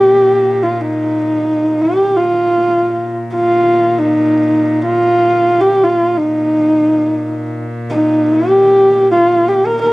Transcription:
0, 0, Header, 1, 3, 480
1, 0, Start_track
1, 0, Tempo, 500000
1, 9527, End_track
2, 0, Start_track
2, 0, Title_t, "Horsehead fiddle"
2, 0, Program_c, 0, 110
2, 0, Note_on_c, 0, 67, 95
2, 604, Note_on_c, 0, 65, 77
2, 618, Note_off_c, 0, 67, 0
2, 780, Note_on_c, 0, 63, 78
2, 794, Note_off_c, 0, 65, 0
2, 1743, Note_on_c, 0, 67, 77
2, 1758, Note_off_c, 0, 63, 0
2, 2081, Note_on_c, 0, 65, 73
2, 2095, Note_off_c, 0, 67, 0
2, 2978, Note_off_c, 0, 65, 0
2, 3211, Note_on_c, 0, 65, 83
2, 3826, Note_on_c, 0, 63, 75
2, 3840, Note_off_c, 0, 65, 0
2, 4659, Note_off_c, 0, 63, 0
2, 4665, Note_on_c, 0, 65, 85
2, 5384, Note_on_c, 0, 67, 84
2, 5399, Note_off_c, 0, 65, 0
2, 5604, Note_on_c, 0, 65, 74
2, 5618, Note_off_c, 0, 67, 0
2, 5928, Note_on_c, 0, 63, 76
2, 5942, Note_off_c, 0, 65, 0
2, 7223, Note_off_c, 0, 63, 0
2, 7583, Note_on_c, 0, 63, 76
2, 7999, Note_on_c, 0, 67, 89
2, 8013, Note_off_c, 0, 63, 0
2, 8726, Note_off_c, 0, 67, 0
2, 8750, Note_on_c, 0, 65, 92
2, 9105, Note_on_c, 0, 67, 80
2, 9119, Note_off_c, 0, 65, 0
2, 9278, Note_on_c, 0, 70, 84
2, 9293, Note_off_c, 0, 67, 0
2, 9401, Note_off_c, 0, 70, 0
2, 9423, Note_on_c, 0, 70, 78
2, 9527, Note_off_c, 0, 70, 0
2, 9527, End_track
3, 0, Start_track
3, 0, Title_t, "Cello"
3, 0, Program_c, 1, 42
3, 0, Note_on_c, 1, 46, 56
3, 1995, Note_off_c, 1, 46, 0
3, 2001, Note_on_c, 1, 46, 52
3, 6021, Note_off_c, 1, 46, 0
3, 6027, Note_on_c, 1, 46, 54
3, 9527, Note_off_c, 1, 46, 0
3, 9527, End_track
0, 0, End_of_file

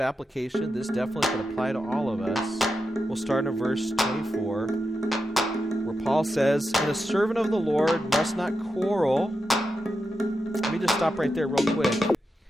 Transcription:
0, 0, Header, 1, 4, 480
1, 0, Start_track
1, 0, Tempo, 344828
1, 760, Time_signature, 4, 2, 24, 8
1, 16910, End_track
2, 0, Start_track
2, 0, Title_t, "Kalimba"
2, 0, Program_c, 0, 108
2, 757, Note_on_c, 0, 57, 80
2, 988, Note_off_c, 0, 57, 0
2, 1236, Note_on_c, 0, 57, 72
2, 1467, Note_off_c, 0, 57, 0
2, 1715, Note_on_c, 0, 64, 81
2, 2176, Note_off_c, 0, 64, 0
2, 2198, Note_on_c, 0, 57, 72
2, 2428, Note_off_c, 0, 57, 0
2, 2676, Note_on_c, 0, 57, 81
2, 2907, Note_off_c, 0, 57, 0
2, 3158, Note_on_c, 0, 64, 72
2, 3618, Note_off_c, 0, 64, 0
2, 3640, Note_on_c, 0, 57, 80
2, 3869, Note_off_c, 0, 57, 0
2, 4117, Note_on_c, 0, 57, 71
2, 4348, Note_off_c, 0, 57, 0
2, 4600, Note_on_c, 0, 64, 78
2, 5059, Note_off_c, 0, 64, 0
2, 5080, Note_on_c, 0, 57, 75
2, 5309, Note_off_c, 0, 57, 0
2, 5557, Note_on_c, 0, 57, 81
2, 5788, Note_off_c, 0, 57, 0
2, 6038, Note_on_c, 0, 64, 71
2, 6498, Note_off_c, 0, 64, 0
2, 6522, Note_on_c, 0, 57, 75
2, 6750, Note_off_c, 0, 57, 0
2, 7001, Note_on_c, 0, 57, 73
2, 7230, Note_off_c, 0, 57, 0
2, 7480, Note_on_c, 0, 64, 80
2, 7699, Note_off_c, 0, 64, 0
2, 7717, Note_on_c, 0, 57, 75
2, 7935, Note_off_c, 0, 57, 0
2, 7952, Note_on_c, 0, 57, 74
2, 8185, Note_off_c, 0, 57, 0
2, 8439, Note_on_c, 0, 57, 78
2, 8669, Note_off_c, 0, 57, 0
2, 8918, Note_on_c, 0, 57, 74
2, 9148, Note_off_c, 0, 57, 0
2, 9396, Note_on_c, 0, 55, 83
2, 9857, Note_off_c, 0, 55, 0
2, 9876, Note_on_c, 0, 57, 74
2, 10107, Note_off_c, 0, 57, 0
2, 10358, Note_on_c, 0, 57, 81
2, 10588, Note_off_c, 0, 57, 0
2, 10837, Note_on_c, 0, 55, 72
2, 11297, Note_off_c, 0, 55, 0
2, 11321, Note_on_c, 0, 57, 77
2, 11550, Note_off_c, 0, 57, 0
2, 11798, Note_on_c, 0, 57, 73
2, 12028, Note_off_c, 0, 57, 0
2, 12279, Note_on_c, 0, 55, 78
2, 12738, Note_off_c, 0, 55, 0
2, 12759, Note_on_c, 0, 57, 72
2, 12989, Note_off_c, 0, 57, 0
2, 13244, Note_on_c, 0, 57, 87
2, 13471, Note_off_c, 0, 57, 0
2, 13721, Note_on_c, 0, 55, 75
2, 14179, Note_off_c, 0, 55, 0
2, 14198, Note_on_c, 0, 57, 84
2, 14428, Note_off_c, 0, 57, 0
2, 14678, Note_on_c, 0, 57, 77
2, 14908, Note_off_c, 0, 57, 0
2, 15156, Note_on_c, 0, 55, 78
2, 15376, Note_off_c, 0, 55, 0
2, 15637, Note_on_c, 0, 59, 76
2, 15786, Note_off_c, 0, 59, 0
2, 16116, Note_on_c, 0, 57, 84
2, 16347, Note_off_c, 0, 57, 0
2, 16592, Note_on_c, 0, 57, 73
2, 16825, Note_off_c, 0, 57, 0
2, 16910, End_track
3, 0, Start_track
3, 0, Title_t, "808-style bass"
3, 0, Program_c, 1, 38
3, 16115, Note_on_c, 1, 33, 100
3, 16341, Note_off_c, 1, 33, 0
3, 16836, Note_on_c, 1, 35, 93
3, 16910, Note_off_c, 1, 35, 0
3, 16910, End_track
4, 0, Start_track
4, 0, Title_t, "Drums"
4, 1714, Note_on_c, 9, 39, 114
4, 1853, Note_off_c, 9, 39, 0
4, 3292, Note_on_c, 9, 39, 36
4, 3431, Note_off_c, 9, 39, 0
4, 3640, Note_on_c, 9, 39, 118
4, 3779, Note_off_c, 9, 39, 0
4, 5559, Note_on_c, 9, 39, 125
4, 5698, Note_off_c, 9, 39, 0
4, 7130, Note_on_c, 9, 39, 35
4, 7269, Note_off_c, 9, 39, 0
4, 7476, Note_on_c, 9, 39, 115
4, 7615, Note_off_c, 9, 39, 0
4, 9395, Note_on_c, 9, 39, 123
4, 9534, Note_off_c, 9, 39, 0
4, 10971, Note_on_c, 9, 39, 36
4, 11110, Note_off_c, 9, 39, 0
4, 11316, Note_on_c, 9, 39, 111
4, 11455, Note_off_c, 9, 39, 0
4, 13237, Note_on_c, 9, 39, 113
4, 13376, Note_off_c, 9, 39, 0
4, 14811, Note_on_c, 9, 39, 34
4, 14951, Note_off_c, 9, 39, 0
4, 15157, Note_on_c, 9, 39, 115
4, 15296, Note_off_c, 9, 39, 0
4, 16114, Note_on_c, 9, 42, 81
4, 16249, Note_on_c, 9, 37, 53
4, 16253, Note_off_c, 9, 42, 0
4, 16388, Note_off_c, 9, 37, 0
4, 16488, Note_on_c, 9, 37, 78
4, 16594, Note_on_c, 9, 42, 62
4, 16627, Note_off_c, 9, 37, 0
4, 16727, Note_on_c, 9, 37, 57
4, 16733, Note_off_c, 9, 42, 0
4, 16866, Note_off_c, 9, 37, 0
4, 16910, End_track
0, 0, End_of_file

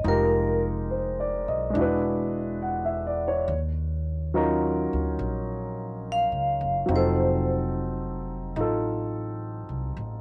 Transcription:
0, 0, Header, 1, 4, 480
1, 0, Start_track
1, 0, Tempo, 857143
1, 25, Time_signature, 4, 2, 24, 8
1, 3385, Tempo, 843882
1, 5754, End_track
2, 0, Start_track
2, 0, Title_t, "Vibraphone"
2, 0, Program_c, 0, 11
2, 47, Note_on_c, 0, 70, 60
2, 352, Note_off_c, 0, 70, 0
2, 3428, Note_on_c, 0, 77, 81
2, 3866, Note_off_c, 0, 77, 0
2, 3904, Note_on_c, 0, 72, 56
2, 4206, Note_off_c, 0, 72, 0
2, 5754, End_track
3, 0, Start_track
3, 0, Title_t, "Grand piano"
3, 0, Program_c, 1, 0
3, 0, Control_c, 1, 64, 127
3, 24, Note_on_c, 1, 56, 55
3, 27, Note_on_c, 1, 63, 52
3, 32, Control_c, 1, 64, 0
3, 35, Note_on_c, 1, 65, 48
3, 42, Note_on_c, 1, 67, 47
3, 47, Note_on_c, 1, 70, 59
3, 118, Control_c, 1, 64, 127
3, 508, Note_on_c, 1, 72, 45
3, 671, Note_on_c, 1, 74, 47
3, 809, Note_off_c, 1, 72, 0
3, 830, Note_on_c, 1, 75, 49
3, 917, Note_off_c, 1, 74, 0
3, 944, Note_off_c, 1, 56, 0
3, 952, Note_on_c, 1, 56, 56
3, 970, Note_on_c, 1, 62, 54
3, 982, Note_off_c, 1, 63, 0
3, 986, Note_off_c, 1, 65, 0
3, 987, Note_on_c, 1, 64, 52
3, 988, Control_c, 1, 64, 0
3, 989, Note_off_c, 1, 67, 0
3, 992, Note_off_c, 1, 70, 0
3, 1000, Note_on_c, 1, 66, 48
3, 1013, Note_on_c, 1, 71, 63
3, 1077, Note_off_c, 1, 75, 0
3, 1083, Control_c, 1, 64, 127
3, 1469, Note_on_c, 1, 78, 43
3, 1597, Note_on_c, 1, 76, 45
3, 1698, Note_off_c, 1, 78, 0
3, 1718, Note_on_c, 1, 74, 43
3, 1802, Note_off_c, 1, 76, 0
3, 1835, Note_on_c, 1, 73, 48
3, 1860, Note_off_c, 1, 74, 0
3, 1934, Note_off_c, 1, 56, 0
3, 1943, Note_off_c, 1, 62, 0
3, 1951, Note_off_c, 1, 64, 0
3, 1955, Control_c, 1, 64, 0
3, 1958, Note_off_c, 1, 66, 0
3, 1964, Note_off_c, 1, 71, 0
3, 2000, Note_off_c, 1, 73, 0
3, 2048, Control_c, 1, 64, 127
3, 2431, Note_on_c, 1, 54, 55
3, 2434, Note_on_c, 1, 61, 51
3, 2436, Note_on_c, 1, 63, 50
3, 2440, Note_on_c, 1, 65, 51
3, 2440, Note_on_c, 1, 70, 63
3, 3840, Note_off_c, 1, 54, 0
3, 3848, Note_on_c, 1, 54, 53
3, 3861, Note_on_c, 1, 60, 49
3, 3866, Note_off_c, 1, 63, 0
3, 3871, Note_off_c, 1, 61, 0
3, 3873, Note_off_c, 1, 70, 0
3, 3874, Note_off_c, 1, 65, 0
3, 3874, Control_c, 1, 64, 0
3, 3875, Note_on_c, 1, 63, 49
3, 3893, Note_on_c, 1, 65, 47
3, 3907, Note_on_c, 1, 69, 56
3, 3989, Control_c, 1, 64, 127
3, 4810, Note_off_c, 1, 63, 0
3, 4818, Note_on_c, 1, 63, 45
3, 4822, Note_off_c, 1, 65, 0
3, 4831, Note_on_c, 1, 65, 46
3, 4833, Note_off_c, 1, 69, 0
3, 4842, Note_on_c, 1, 69, 55
3, 5754, Note_off_c, 1, 54, 0
3, 5754, Note_off_c, 1, 60, 0
3, 5754, Note_off_c, 1, 63, 0
3, 5754, Note_off_c, 1, 65, 0
3, 5754, Note_off_c, 1, 69, 0
3, 5754, End_track
4, 0, Start_track
4, 0, Title_t, "Upright bass"
4, 0, Program_c, 2, 32
4, 25, Note_on_c, 2, 29, 86
4, 806, Note_off_c, 2, 29, 0
4, 828, Note_on_c, 2, 35, 59
4, 970, Note_off_c, 2, 35, 0
4, 979, Note_on_c, 2, 28, 84
4, 1925, Note_off_c, 2, 28, 0
4, 1948, Note_on_c, 2, 39, 79
4, 2733, Note_off_c, 2, 39, 0
4, 2761, Note_on_c, 2, 38, 68
4, 2900, Note_off_c, 2, 38, 0
4, 2906, Note_on_c, 2, 34, 77
4, 3522, Note_off_c, 2, 34, 0
4, 3541, Note_on_c, 2, 37, 54
4, 3693, Note_off_c, 2, 37, 0
4, 3705, Note_on_c, 2, 30, 66
4, 3856, Note_off_c, 2, 30, 0
4, 3863, Note_on_c, 2, 29, 87
4, 4803, Note_off_c, 2, 29, 0
4, 4817, Note_on_c, 2, 33, 79
4, 5438, Note_off_c, 2, 33, 0
4, 5458, Note_on_c, 2, 36, 57
4, 5610, Note_off_c, 2, 36, 0
4, 5615, Note_on_c, 2, 33, 67
4, 5754, Note_off_c, 2, 33, 0
4, 5754, End_track
0, 0, End_of_file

